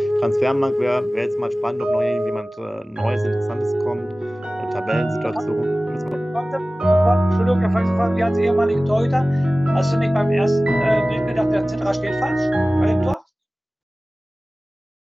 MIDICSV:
0, 0, Header, 1, 3, 480
1, 0, Start_track
1, 0, Tempo, 1094891
1, 291, Tempo, 1156069
1, 1251, Time_signature, 4, 2, 24, 8
1, 1251, Tempo, 996678
1, 1731, Tempo, 950872
1, 4611, Tempo, 1001669
1, 5091, Tempo, 921659
1, 6371, End_track
2, 0, Start_track
2, 0, Title_t, "Flute"
2, 0, Program_c, 0, 73
2, 0, Note_on_c, 0, 68, 59
2, 1004, Note_off_c, 0, 68, 0
2, 6371, End_track
3, 0, Start_track
3, 0, Title_t, "Harp"
3, 0, Program_c, 1, 46
3, 0, Note_on_c, 1, 44, 39
3, 0, Note_on_c, 1, 56, 30
3, 0, Note_on_c, 1, 66, 33
3, 0, Note_on_c, 1, 68, 30
3, 0, Note_on_c, 1, 71, 30
3, 762, Note_on_c, 1, 87, 58
3, 768, Note_on_c, 1, 75, 45
3, 983, Note_off_c, 1, 44, 0
3, 988, Note_off_c, 1, 56, 0
3, 993, Note_off_c, 1, 66, 0
3, 996, Note_off_c, 1, 68, 0
3, 1001, Note_off_c, 1, 71, 0
3, 1243, Note_on_c, 1, 92, 75
3, 1248, Note_on_c, 1, 80, 57
3, 1254, Note_on_c, 1, 44, 45
3, 1379, Note_on_c, 1, 66, 32
3, 1499, Note_on_c, 1, 68, 35
3, 1612, Note_off_c, 1, 66, 0
3, 1617, Note_on_c, 1, 66, 31
3, 1697, Note_off_c, 1, 68, 0
3, 1732, Note_on_c, 1, 59, 31
3, 1845, Note_off_c, 1, 66, 0
3, 1851, Note_on_c, 1, 66, 38
3, 1959, Note_on_c, 1, 90, 66
3, 1965, Note_on_c, 1, 78, 54
3, 1972, Note_on_c, 1, 70, 35
3, 2081, Note_off_c, 1, 66, 0
3, 2087, Note_on_c, 1, 66, 35
3, 2191, Note_on_c, 1, 89, 71
3, 2198, Note_on_c, 1, 77, 60
3, 2205, Note_on_c, 1, 51, 34
3, 2315, Note_off_c, 1, 66, 0
3, 2321, Note_on_c, 1, 66, 32
3, 2445, Note_on_c, 1, 68, 33
3, 2560, Note_off_c, 1, 66, 0
3, 2566, Note_on_c, 1, 66, 36
3, 2602, Note_off_c, 1, 87, 0
3, 2609, Note_off_c, 1, 75, 0
3, 2652, Note_off_c, 1, 68, 0
3, 2683, Note_off_c, 1, 59, 0
3, 2689, Note_on_c, 1, 59, 37
3, 2806, Note_off_c, 1, 66, 0
3, 2812, Note_on_c, 1, 66, 39
3, 2926, Note_off_c, 1, 70, 0
3, 2932, Note_on_c, 1, 70, 36
3, 3046, Note_off_c, 1, 66, 0
3, 3052, Note_on_c, 1, 66, 33
3, 3157, Note_on_c, 1, 87, 77
3, 3162, Note_on_c, 1, 75, 59
3, 3169, Note_on_c, 1, 42, 51
3, 3185, Note_off_c, 1, 77, 0
3, 3187, Note_off_c, 1, 92, 0
3, 3188, Note_off_c, 1, 51, 0
3, 3190, Note_off_c, 1, 59, 0
3, 3192, Note_off_c, 1, 44, 0
3, 3194, Note_off_c, 1, 80, 0
3, 3287, Note_on_c, 1, 64, 35
3, 3407, Note_off_c, 1, 66, 0
3, 3413, Note_on_c, 1, 66, 34
3, 3528, Note_off_c, 1, 64, 0
3, 3534, Note_on_c, 1, 64, 35
3, 3619, Note_off_c, 1, 66, 0
3, 3649, Note_on_c, 1, 85, 57
3, 3655, Note_on_c, 1, 73, 43
3, 3661, Note_on_c, 1, 58, 39
3, 3772, Note_off_c, 1, 64, 0
3, 3778, Note_on_c, 1, 64, 34
3, 3838, Note_off_c, 1, 89, 0
3, 3896, Note_on_c, 1, 68, 39
3, 3928, Note_off_c, 1, 90, 0
3, 3934, Note_off_c, 1, 78, 0
3, 3981, Note_off_c, 1, 87, 0
3, 4010, Note_off_c, 1, 64, 0
3, 4016, Note_on_c, 1, 64, 40
3, 4134, Note_on_c, 1, 49, 36
3, 4248, Note_off_c, 1, 64, 0
3, 4254, Note_on_c, 1, 64, 37
3, 4371, Note_on_c, 1, 66, 35
3, 4485, Note_off_c, 1, 64, 0
3, 4491, Note_on_c, 1, 64, 38
3, 4574, Note_off_c, 1, 66, 0
3, 4601, Note_on_c, 1, 88, 68
3, 4607, Note_off_c, 1, 58, 0
3, 4607, Note_on_c, 1, 76, 50
3, 4613, Note_on_c, 1, 58, 38
3, 4722, Note_off_c, 1, 64, 0
3, 4728, Note_on_c, 1, 64, 42
3, 4849, Note_off_c, 1, 68, 0
3, 4854, Note_on_c, 1, 68, 39
3, 4886, Note_off_c, 1, 70, 0
3, 4970, Note_off_c, 1, 64, 0
3, 4976, Note_on_c, 1, 64, 34
3, 5082, Note_on_c, 1, 95, 93
3, 5088, Note_on_c, 1, 83, 72
3, 5093, Note_on_c, 1, 35, 49
3, 5105, Note_off_c, 1, 75, 0
3, 5105, Note_off_c, 1, 88, 0
3, 5108, Note_off_c, 1, 76, 0
3, 5109, Note_off_c, 1, 42, 0
3, 5112, Note_off_c, 1, 49, 0
3, 5112, Note_off_c, 1, 58, 0
3, 5113, Note_off_c, 1, 64, 0
3, 5113, Note_off_c, 1, 68, 0
3, 5220, Note_on_c, 1, 63, 43
3, 5343, Note_on_c, 1, 65, 34
3, 5460, Note_off_c, 1, 63, 0
3, 5467, Note_on_c, 1, 63, 34
3, 5544, Note_off_c, 1, 65, 0
3, 5585, Note_on_c, 1, 59, 44
3, 5608, Note_off_c, 1, 85, 0
3, 5615, Note_off_c, 1, 73, 0
3, 5697, Note_off_c, 1, 63, 0
3, 5703, Note_on_c, 1, 63, 39
3, 5813, Note_on_c, 1, 94, 77
3, 5819, Note_on_c, 1, 82, 60
3, 5825, Note_on_c, 1, 66, 46
3, 5935, Note_off_c, 1, 63, 0
3, 5942, Note_on_c, 1, 63, 39
3, 6050, Note_on_c, 1, 92, 82
3, 6057, Note_on_c, 1, 80, 71
3, 6061, Note_on_c, 1, 42, 40
3, 6171, Note_off_c, 1, 63, 0
3, 6177, Note_on_c, 1, 63, 40
3, 6217, Note_off_c, 1, 94, 0
3, 6298, Note_on_c, 1, 65, 43
3, 6371, Note_off_c, 1, 35, 0
3, 6371, Note_off_c, 1, 42, 0
3, 6371, Note_off_c, 1, 59, 0
3, 6371, Note_off_c, 1, 63, 0
3, 6371, Note_off_c, 1, 65, 0
3, 6371, Note_off_c, 1, 66, 0
3, 6371, Note_off_c, 1, 80, 0
3, 6371, Note_off_c, 1, 82, 0
3, 6371, Note_off_c, 1, 83, 0
3, 6371, Note_off_c, 1, 92, 0
3, 6371, Note_off_c, 1, 95, 0
3, 6371, End_track
0, 0, End_of_file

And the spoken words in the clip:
Transfermarkt wäre wär jetzt mal spannend, ob noch irgendjemand äh, Neues, Interessantes kommt. Äh, Tabellensituation müssen wir. Warte, sofort, Entschuldigung, der sofort, wie als ehemalige Torhüter, hast du nicht beim ersten äh, Bild gedacht, der Zitterer steht falsch bei dem Tor?